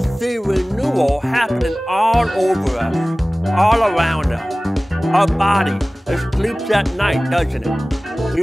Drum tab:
CC |------------x---|x---------------|----------------|----------------|
HH |xxxx-xxxx-xx----|--xx-xxxxxxx-xox|xxxx-xxxxxxx-xox|xxxx--xxxxxx-xox|
CP |----x-----------|----x-------x---|----x-------x---|----x-------x---|
SD |----o-----------|----o-------o---|----o-------oo--|----o-------oo--|
BD |o---o---o---o---|o---o---o---o---|o---o---o---o---|o---o---o---o---|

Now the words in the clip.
see renewal happening all over us, all around us. Our body, it sleeps at night, doesn't it? We